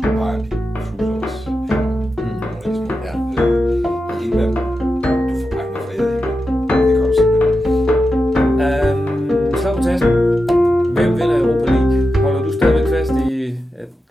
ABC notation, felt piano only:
X:1
M:7/8
L:1/8
Q:1/4=126
K:Aphr
V:1 name="Felt piano"
A,2 ^F2 A, F C | A,2 ^F2 A, F C | B,2 F2 A, F C | C2 G2 B, G C |
C2 A2 C A C | C2 G2 B, G C | B,2 F2 A, F B, | C2 G2 B, G C |]